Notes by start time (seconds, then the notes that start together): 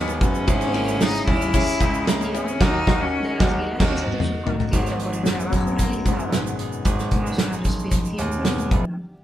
Already playing: D#2 G#2 F#3 B3 D#4 F#4 G#4 A#4
0.08 G#2 D#3 G#3 B3 D#4 G#4, ride, shaker
0.21 F#1 B3 C#4 D#4 F#4, kick, ride, shaker
0.35 shaker
0.47 G#1 G#2 C#3 G#3 C#4 E4 G#4, kick, ride, shaker
0.61 snare, ride, shaker
0.74 C#4 E4 G#4, ride
0.87 G#3 C#4 E4 G#4, shaker
1.00 C#4 D#4 E4 G#4, snare, ride, shaker
1.15 shaker
1.27 D#2 G#2 E3 G#3 C#4 E4 G#4, kick, ride
1.42 shaker
1.53 C#4 E4 G#4, kick, ride, shaker
1.67 shaker
1.80 C#2 G#3 C#4 E4 G#4, kick, ride, shaker
1.94 shaker
2.07 A#3 C#4 E4 G#4, snare, ride, shaker
2.20 G#2 E3 G#3 C#4 E4 G#4, ride, shaker
2.34 B3 C#4 E4 G#4, ride, shaker
2.48 C#4, shaker
2.59 D#2 D#3 F#3 D#4 F#4 A#4, kick, snare, crash
2.86 D#2 F#3 D#4 F#4 A#4, kick, snare
3.01 C#4
3.39 D#2 D#3 F#3 B3 D#4 F#4 A#4, kick, snare
3.68 A#3
3.79 D#2 F#3 D#4 F#4 A#4, kick, snare, crash
4.07 mid tom
4.20 mid tom
4.47 floor tom
4.60 floor tom
4.72 G#1 G#2 D#3 G#3 B3 D#4 G#4, kick, closed hi-hat, shaker
4.86 snare, closed hi-hat, shaker
5.00 closed hi-hat
5.13 G#3 B3 D#4 G#4, shaker
5.23 F#2 F#3, snare, closed hi-hat, shaker
5.39 G#3 B3 D#4 G#4, shaker
5.50 B1 F#2 F#3, kick, closed hi-hat, shaker
5.67 shaker
5.79 D#3 G#3 B3, kick, closed hi-hat, shaker
5.93 shaker
6.04 G#1 G#2 G#3 B3 D#4, kick, closed hi-hat, shaker
6.08 G#4
6.19 shaker
6.30 B2 G#3 B3 D#4, snare, closed hi-hat, shaker
6.35 G#4
6.47 shaker
6.59 G#3 B3 D#4 G#4, closed hi-hat
6.72 shaker
6.85 G#1 G#2 D#3 G#3 B3 D#4 G#4, kick, closed hi-hat, shaker
6.99 snare, shaker
7.11 D#3 G#3 B3, kick, closed hi-hat
7.25 G#3 B3 D#4 G#4, shaker
7.38 snare, closed hi-hat, shaker
7.51 G#3 B3 D#4 G#4, shaker
7.65 B1, kick, closed hi-hat, shaker
7.79 shaker
7.91 kick, closed hi-hat, shaker
8.05 shaker
8.18 D#2 G#3 B3 D#4 G#4, closed hi-hat, shaker
8.32 shaker
8.44 B2 G#3 B3 D#4 G#4, snare, closed hi-hat, shaker
8.58 closed hi-hat, shaker
8.70 F#1 A#2 G#3 A#3 B3 D#4, kick, closed hi-hat
8.74 G#4